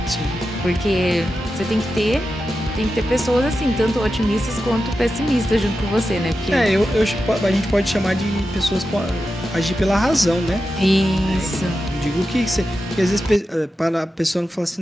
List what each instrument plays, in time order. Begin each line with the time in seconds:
Already playing: distorted electric guitar A#2 F3 A#3, lead electric guitar G5
0.00 lead electric guitar G4
0.07 picked electric bass A#1, distorted electric guitar A#2 F3 A#3, kick, crash
0.24 picked electric bass A#1, distorted electric guitar A#2 F3 A#3, kick
0.32 lead electric guitar A4 A5
0.41 picked electric bass A#1, distorted electric guitar A#2 F3 A#3, snare, crash
0.58 picked electric bass F1, distorted electric guitar F2 C3 F3, lead electric guitar F4 F5
0.75 picked electric bass F1, distorted electric guitar F2 C3 F3, kick, crash
0.93 picked electric bass F1, distorted electric guitar F2 C3 F3
1.02 lead electric guitar C4 C5
1.10 picked electric bass F1, distorted electric guitar F2 C3 F3, snare, crash
1.26 picked electric bass F1, distorted electric guitar F2 C3 F3, lead electric guitar C4 C5, kick
1.36 kick
1.45 picked electric bass F1, distorted electric guitar F2 C3 F3, kick, snare
1.60 picked electric bass F1, distorted electric guitar F2 C3 F3, snare
1.79 picked electric bass F1, distorted electric guitar F2 C3 F3, snare
1.96 picked electric bass D2, distorted electric guitar F2 C3 F3, snare
2.13 picked electric bass D#2, distorted electric guitar D#3 A#3 D#4, lead electric guitar D#4 D#5, kick, crash
2.30 picked electric bass D#2, distorted electric guitar D#3 A#3 D#4
2.40 lead electric guitar G4 G5
2.48 picked electric bass D#2, distorted electric guitar D#3 A#3 D#4, snare, crash
2.66 picked electric bass D#2, distorted electric guitar D#3 A#3 D#4, kick
2.74 lead electric guitar A4 A5, kick
2.84 picked electric bass D#2, distorted electric guitar D#3 A#3 D#4, kick, crash
3.01 picked electric bass D#2, distorted electric guitar D#3 A#3 D#4, kick
3.08 lead electric guitar A#4 A#5
3.18 picked electric bass D#2, distorted electric guitar D#3 A#3 D#4, snare, crash
3.35 picked electric bass B1, distorted electric guitar D#3 A#3 D#4, lead electric guitar G4 G5
3.53 picked electric bass C2, distorted electric guitar C3 G3 C4, lead electric guitar G4 G5, kick, crash
3.71 picked electric bass C2, distorted electric guitar C3 G3 C4
3.80 lead electric guitar A#4 A#5
3.87 picked electric bass C2, distorted electric guitar C3 G3 C4, snare, crash
4.05 picked electric bass C2, distorted electric guitar C3 G3 C4, kick
4.12 lead electric guitar C5 C6, kick
4.23 picked electric bass C2, distorted electric guitar C3 G3 C4, kick, crash
4.40 picked electric bass C2, distorted electric guitar C3 G3 C4, kick
4.48 lead electric guitar D5 D6
4.57 picked electric bass C2, distorted electric guitar C3 G3 C4, snare, crash
4.74 picked electric bass A#1, distorted electric guitar A#2 F3 A#3, lead electric guitar A#4 A#5
4.92 picked electric bass A#1, distorted electric guitar A#2 F3 A#3, lead electric guitar F4 F5, kick, crash
5.10 picked electric bass A#1, distorted electric guitar A#2 F3 A#3
5.19 lead electric guitar G4 G5
5.27 picked electric bass A#1, distorted electric guitar A#2 F3 A#3, snare, crash
5.45 picked electric bass A#1, distorted electric guitar A#2 F3 A#3, kick
5.54 lead electric guitar A4 A5, kick
5.62 picked electric bass A#1, distorted electric guitar A#2 F3 A#3, kick, crash
5.80 picked electric bass A#1, distorted electric guitar A#2 F3 A#3, kick
5.88 lead electric guitar G4 G5
5.97 picked electric bass A#1, distorted electric guitar A#2 F3 A#3, snare, crash
6.14 picked electric bass F1, distorted electric guitar F2 C3 F3, lead electric guitar F4 F5
6.32 picked electric bass F1, distorted electric guitar F2 C3 F3, kick, crash
6.49 picked electric bass F1, distorted electric guitar F2 C3 F3
6.66 picked electric bass F1, distorted electric guitar F2 C3 F3, lead electric guitar E4 E5, snare, crash
6.82 picked electric bass C2, distorted electric guitar F2 C3 F3, lead electric guitar D4, kick
6.87 lead electric guitar D5
6.92 kick
7.00 picked electric bass A#1, distorted electric guitar A#2 F3 A#3, kick, crash
7.18 picked electric bass A#1, distorted electric guitar A#2 F3 A#3, kick
7.35 picked electric bass A#1, distorted electric guitar A#2 F3 A#3, snare
7.53 picked electric bass A#1, distorted electric guitar A#2 F3 A#3, snare
7.69 picked electric bass F1, distorted electric guitar F2 C3 F3, lead electric guitar F4 F5, kick, open hi-hat
7.88 picked electric bass F1, open hi-hat
7.93 lead electric guitar F4 F5
8.05 picked electric bass F1, snare, open hi-hat
8.17 distorted electric guitar F3, lead electric guitar A4 A5
8.22 picked electric bass F1, distorted electric guitar F2 C3, open hi-hat
8.36 picked electric bass F1, lead electric guitar A4 A5, kick, open hi-hat
8.55 picked electric bass F1, distorted electric guitar F2 C3 F3, kick, open hi-hat
8.60 lead electric guitar G4 G5
8.73 picked electric bass F1, distorted electric guitar F2 C3 F3, snare, open hi-hat
8.88 lead electric guitar F4 F5, open hi-hat
8.93 picked electric bass F1
9.08 picked electric bass A#1, distorted electric guitar A#2 F3 A#3, kick, open hi-hat
9.26 picked electric bass A#1, lead electric guitar D5, open hi-hat
9.30 lead electric guitar D4
9.44 picked electric bass A#1, snare, open hi-hat
9.61 picked electric bass A#1, distorted electric guitar A#2 F3 A#3, open hi-hat
9.78 picked electric bass A#1, kick, open hi-hat
9.95 picked electric bass A#1, distorted electric guitar A#2 F3 A#3, kick, open hi-hat
10.13 picked electric bass A#1, distorted electric guitar A#2 F3 A#3, snare, open hi-hat
10.30 picked electric bass A#1, open hi-hat
10.48 picked electric bass D#2, distorted electric guitar D#3 A#3 D#4, lead electric guitar G4 G5, kick, open hi-hat
10.66 picked electric bass D#2, open hi-hat
10.75 lead electric guitar G4 G5
10.83 picked electric bass D#2, snare, open hi-hat
10.99 picked electric bass D#2, distorted electric guitar D#3 A#3 D#4, lead electric guitar A#4 A#5, open hi-hat
11.16 picked electric bass D#2, lead electric guitar A#4, kick, open hi-hat
11.21 lead electric guitar A#5
11.34 picked electric bass D#2, distorted electric guitar D#3 A#3 D#4, kick, open hi-hat
11.45 lead electric guitar D#4 D#5
11.51 picked electric bass D#2, distorted electric guitar D#3 A#3 D#4, snare, open hi-hat
11.64 lead electric guitar D#5
11.69 picked electric bass C2, lead electric guitar F4 F5, open hi-hat
11.87 picked electric bass A#1, distorted electric guitar A#2 F3 A#3, kick, open hi-hat
12.03 picked electric bass A#1, lead electric guitar F4 F5, open hi-hat
12.22 picked electric bass A#1, snare, open hi-hat
12.38 picked electric bass A#1, distorted electric guitar A#2 F3 A#3, open hi-hat
12.56 picked electric bass A#1, kick, open hi-hat
12.73 picked electric bass A#1, distorted electric guitar A#2 F3 A#3, kick, open hi-hat
12.89 picked electric bass A#1, distorted electric guitar A#2 F3 A#3, snare, open hi-hat
13.09 picked electric bass A#1, open hi-hat
13.25 picked electric bass F1, distorted electric guitar F2 C3 F3, lead electric guitar A4 A5, kick, crash